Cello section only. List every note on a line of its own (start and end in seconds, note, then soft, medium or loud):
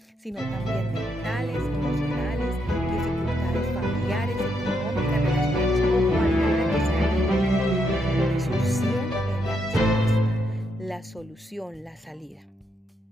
0.39 0.93 C3 medium
0.96 1.53 E3 medium
1.54 2.40 D3 medium
2.39 2.67 F#3 medium
2.68 3.25 E3 medium
3.25 4.63 B2 medium
4.95 5.49 D3 medium
5.52 6.10 F#3 loud
6.10 6.69 E3 medium
6.69 6.88 D3 medium
6.88 7.08 E3 medium
7.09 7.28 F#3 medium
7.28 7.68 G3 medium
7.68 7.88 F#3 medium
7.87 8.48 E3 medium
8.50 9.12 B2 medium
9.75 10.09 A3 medium